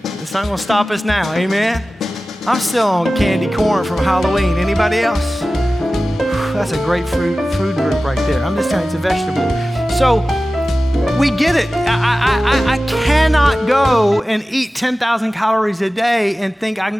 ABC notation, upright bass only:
X:1
M:4/4
L:1/8
Q:"Swing" 1/4=152
K:Dm
V:1 name="Upright bass" clef=bass
z8 | z8 | A,,2 F,,2 D,,2 C,,2 | E,,2 D,, z =B,,, z ^G,,, z |
A,,,2 C,,2 E,,2 G,,2 | C,,2 _E,,2 F,,2 _G,,2 | B,,2 B,,,2 D,,2 C,,2 | =B,,, z A,,,2 _B,,,2 C,,2 |
A,,,2 C,,2 E,,2 A,,2 |]